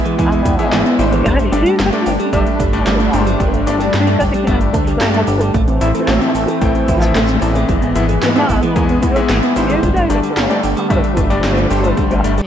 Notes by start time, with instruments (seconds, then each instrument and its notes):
Already playing: analog synth pad G#3 B3 E4, downlifter
0.05 clean electric guitar E3, synth arpeggio sound G#4, closed hi-hat, shaker
0.19 analog synth bass E2, electric grand piano G#2 B3 E4 G#4 G#5, clean electric guitar E3, synth arpeggio sound G#3, kick, closed hi-hat, shaker
0.32 synth arpeggio sound B3, closed hi-hat
0.45 analog synth bass E2, clean electric guitar B3, synth arpeggio sound E4, kick, closed hi-hat, shaker
0.59 electric grand piano G#2 B3 E4 G#4 E5, clean electric guitar E3, synth arpeggio sound G#4, closed hi-hat, shaker
0.72 analog synth bass G#1, clean electric guitar E3, synth arpeggio sound G#3, snare, clap, closed hi-hat, shaker
0.86 synth arpeggio sound B3, closed hi-hat
0.99 analog synth bass G#1, electric grand piano G2 A3 D4 G4 C5, clean electric guitar E4, synth arpeggio sound E4, open hi-hat, shaker
1.12 clean electric guitar E3, synth arpeggio sound G#4, closed hi-hat, shaker
1.26 analog synth bass G1, clean electric guitar G3, analog synth pad G3 A3 D4, synth arpeggio sound G3, kick, closed hi-hat, shaker
1.39 analog synth bass G1, synth arpeggio sound A3, closed hi-hat, shaker
1.52 analog synth bass G1, electric grand piano G2 A3 D4 G4 D5, clean electric guitar D4, synth arpeggio sound D4, closed hi-hat, shaker
1.66 clean electric guitar G3, synth arpeggio sound G4, closed hi-hat, shaker
1.79 analog synth bass G1, clean electric guitar G3, synth arpeggio sound G3, snare, clap, closed hi-hat, shaker
1.93 electric grand piano G2 A3 D4 G4 D5, synth arpeggio sound A3, closed hi-hat
2.06 analog synth bass G1, synth arpeggio sound D4, clean electric guitar G4, open hi-hat, shaker
2.19 clean electric guitar G3, synth arpeggio sound G4, closed hi-hat, shaker
2.33 analog synth bass G1, electric grand piano G2 A3 D4 G4 E5, clean electric guitar G3, synth arpeggio sound G3, kick, closed hi-hat, shaker
2.46 synth arpeggio sound A3, closed hi-hat
2.60 analog synth bass G1, synth arpeggio sound D4, clean electric guitar D4, kick, closed hi-hat, shaker
2.73 electric grand piano G2 A3 D4 G4 D5, clean electric guitar G3, synth arpeggio sound G4, closed hi-hat, shaker
2.86 analog synth bass G1, clean electric guitar G3, synth arpeggio sound G3, snare, clap, closed hi-hat, shaker
3.00 synth arpeggio sound A3, closed hi-hat
3.13 analog synth bass G1, electric grand piano G2 A3 D4 G4 C5, synth arpeggio sound D4, clean electric guitar G4, open hi-hat, shaker
3.27 clean electric guitar G3, synth arpeggio sound G4, closed hi-hat, shaker
3.40 analog synth bass G1, clean electric guitar G3, synth arpeggio sound G3, kick, closed hi-hat, shaker
3.53 analog synth bass G1, synth arpeggio sound A3, closed hi-hat, shaker
3.67 analog synth bass G1, electric grand piano G2 A3 D4 G4 D5, clean electric guitar D4, synth arpeggio sound D4, closed hi-hat, shaker
3.80 clean electric guitar G3, synth arpeggio sound G4, snare, closed hi-hat, shaker
3.93 analog synth bass G2, clean electric guitar G3, synth arpeggio sound G3, snare, clap, closed hi-hat, shaker
4.07 electric grand piano G2 A3 D4 G4 D5, synth arpeggio sound A3, closed hi-hat
4.20 analog synth bass G1, synth arpeggio sound D4, clean electric guitar G4, kick, open hi-hat, shaker
4.34 clean electric guitar G3, synth arpeggio sound G4, closed hi-hat, shaker
4.47 analog synth bass G1, electric grand piano G2 A3 D4 G4 E5, clean electric guitar G3, synth arpeggio sound G3, kick, closed hi-hat, shaker
4.61 synth arpeggio sound A3, closed hi-hat, shaker
4.74 analog synth bass D2, synth arpeggio sound D4, clean electric guitar D4, kick, closed hi-hat, shaker
4.87 clean electric guitar G3, synth arpeggio sound G4, closed hi-hat, shaker
5.01 analog synth bass G2, clean electric guitar G3, synth arpeggio sound G3, snare, clap, closed hi-hat, shaker
5.14 electric grand piano G2 A3 D4 G4 D5, synth arpeggio sound A3, closed hi-hat
5.27 analog synth bass G1, synth arpeggio sound D4, clean electric guitar G4, open hi-hat, shaker
5.41 clean electric guitar G3, synth arpeggio sound G4, closed hi-hat, shaker
5.54 analog synth bass A1, analog synth pad E3 A3 C4, synth arpeggio sound A3, clean electric guitar A3, kick, closed hi-hat, shaker
5.68 analog synth bass A1, synth arpeggio sound C4, closed hi-hat, shaker
5.81 analog synth bass A1, electric grand piano A2 C4 E4 A4 E5, synth arpeggio sound E4, clean electric guitar E4, closed hi-hat, shaker
5.94 clean electric guitar A3, synth arpeggio sound A4, closed hi-hat, shaker
6.08 analog synth bass A1, synth arpeggio sound A3, clean electric guitar A3, snare, clap, closed hi-hat, shaker
6.21 electric grand piano A2 C4 E4 A4 E5, synth arpeggio sound C4, closed hi-hat
6.35 analog synth bass A1, synth arpeggio sound E4, clean electric guitar A4, open hi-hat, shaker
6.48 clean electric guitar A3, synth arpeggio sound A4, closed hi-hat, shaker
6.61 analog synth bass A1, electric grand piano A2 C4 E4 A4 G5, clean electric guitar A3, synth arpeggio sound A3, kick, closed hi-hat, shaker
6.75 synth arpeggio sound C4, closed hi-hat
6.88 analog synth bass A1, synth arpeggio sound E4, clean electric guitar E4, kick, closed hi-hat, shaker
7.02 electric grand piano A2 C4 E4 A4 E5, clean electric guitar A3, synth arpeggio sound A4, closed hi-hat, shaker
7.15 analog synth bass A1, synth arpeggio sound A3, clean electric guitar A3, snare, clap, closed hi-hat, shaker
7.28 synth arpeggio sound C4, closed hi-hat
7.42 analog synth bass A1, electric grand piano G#2 B3 E4 G#4 D5, synth arpeggio sound E4, clean electric guitar A4, open hi-hat, shaker
7.55 clean electric guitar A3, synth arpeggio sound A4, closed hi-hat, shaker
7.68 analog synth bass G#1, clean electric guitar E3, analog synth pad G#3 B3, synth arpeggio sound G#3, kick, closed hi-hat, shaker
7.82 analog synth bass G#1, synth arpeggio sound B3, closed hi-hat, shaker
7.95 analog synth bass G#1, electric grand piano G#2 B3 E4 G#4 E5, clean electric guitar B3, synth arpeggio sound E4, closed hi-hat, shaker
8.09 clean electric guitar E3, synth arpeggio sound G#4, closed hi-hat, shaker
8.22 analog synth bass G#2, clean electric guitar E3, synth arpeggio sound G#3, snare, clap, closed hi-hat, shaker
8.35 electric grand piano G#2 B3 E4 G#4 E5, synth arpeggio sound B3, closed hi-hat
8.49 analog synth bass G#1, synth arpeggio sound E4, clean electric guitar E4, kick, open hi-hat, shaker
8.63 clean electric guitar E3, synth arpeggio sound G#4, closed hi-hat, shaker
8.76 analog synth bass E2, electric grand piano G#2 B3 E4 G#4 G#5, clean electric guitar E3, synth arpeggio sound G#3, kick, closed hi-hat, shaker
8.89 synth arpeggio sound B3, closed hi-hat
9.03 analog synth bass E2, clean electric guitar B3, synth arpeggio sound E4, kick, closed hi-hat, shaker
9.16 electric grand piano G#2 B3 E4 G#4 E5, clean electric guitar E3, synth arpeggio sound G#4, closed hi-hat, shaker
9.29 analog synth bass G#1, clean electric guitar E3, synth arpeggio sound G#3, snare, clap, closed hi-hat, shaker
9.43 synth arpeggio sound B3, closed hi-hat
9.56 analog synth bass G#1, electric grand piano G2 A3 D4 G4 C5, clean electric guitar E4, synth arpeggio sound E4, open hi-hat, shaker
9.69 clean electric guitar E3, synth arpeggio sound G#4, closed hi-hat, shaker
9.83 analog synth bass G1, analog synth pad D3 G3 A3, synth arpeggio sound G3, clean electric guitar G3, kick, closed hi-hat, shaker
9.96 analog synth bass G1, synth arpeggio sound A3, closed hi-hat, shaker
10.10 analog synth bass G1, electric grand piano G2 A3 D4 G4 D5, synth arpeggio sound D4, clean electric guitar D4, closed hi-hat, shaker
10.23 clean electric guitar G3, synth arpeggio sound G4, closed hi-hat, shaker
10.36 analog synth bass G1, clean electric guitar G3, synth arpeggio sound G3, snare, clap, closed hi-hat, shaker
10.50 electric grand piano G2 A3 D4 G4 D5, synth arpeggio sound A3, closed hi-hat
10.63 analog synth bass G1, synth arpeggio sound D4, clean electric guitar G4, open hi-hat, shaker
10.77 clean electric guitar G3, synth arpeggio sound G4, closed hi-hat, shaker
10.90 analog synth bass G1, electric grand piano G2 A3 D4 G4 E5, clean electric guitar G3, synth arpeggio sound G3, kick, closed hi-hat, shaker
11.04 synth arpeggio sound A3, closed hi-hat
11.17 analog synth bass G1, clean electric guitar D4, synth arpeggio sound D4, kick, closed hi-hat, shaker
11.30 electric grand piano G2 A3 D4 G4 D5, clean electric guitar G3, synth arpeggio sound G4, closed hi-hat, shaker
11.44 analog synth bass G1, clean electric guitar G3, synth arpeggio sound G3, snare, clap, closed hi-hat, shaker
11.57 synth arpeggio sound A3, closed hi-hat
11.70 analog synth bass G1, electric grand piano G2 A3 D4 G4 C5, synth arpeggio sound D4, clean electric guitar G4, open hi-hat, shaker
11.84 clean electric guitar G3, synth arpeggio sound G4, closed hi-hat, shaker
11.97 analog synth bass G1, clean electric guitar G3, synth arpeggio sound G3, kick, closed hi-hat, shaker
12.11 analog synth bass G1, synth arpeggio sound A3, closed hi-hat, shaker
12.24 analog synth bass G1, electric grand piano G2 A3 D4 G4 D5, clean electric guitar D4, synth arpeggio sound D4, closed hi-hat, shaker
12.38 clean electric guitar G3, synth arpeggio sound G4, closed hi-hat, shaker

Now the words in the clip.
あのやはり政策が軌道に乗るまでは、どうしても追加的な国債発行っていうのは避けられなくなってしまいます。で、まあ、あの、非常に、イェール大学の浜田光一名誉教授が、